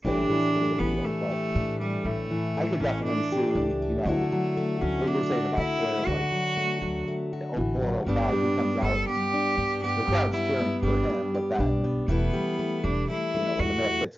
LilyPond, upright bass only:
\new Staff \with { instrumentName = "Upright bass" } { \clef bass \time 4/4 \key d \major \tempo 4 = 120 a,,8 r4 a,,8 r4 a,4 | a,,8 r4 a,,8 r4 cis,4 | d,8 r4 d,8 r4 d4 | d,8 r4 d,8 r4 a,,4 |
g,,8 r4 g,,8 r4 g,4 | g,,8 r4 g,,8 r4 b,,4 | e,,8 r4 e,,8 r4 e,4 | }